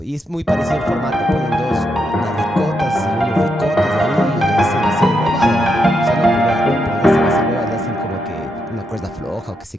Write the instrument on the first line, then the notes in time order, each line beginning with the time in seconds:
honky-tonk piano
0.47 D#1 D#2 D#5
0.70 F5
0.87 A#1
1.12 G5
1.28 D#3 D#4 A#4
1.52 G#5
1.70 D#1 D#2
1.96 A#5
2.14 G#2
2.38 G#5
2.55 D#3 D#4 C5
2.79 G5
2.95 G2
3.21 F5
3.36 D#3 D#4 A#4
3.62 D#5
3.77 G#2 D#5
4.00 F5
4.18 D#3 C4 G#4
4.41 G5
4.58 G#2 G#5
4.83 A#5
5.02 D#3 B3 G#4 B5
5.26 A#5
5.42 A#2 G#5
5.66 G5
5.84 D#3 A#3 F4 F5
6.07 D#5
6.23 A#2 F5
6.49 G5
6.65 D3 C4 G#4 F5
7.04 D#2 A#2 G3 A#3 D#4 G4 G5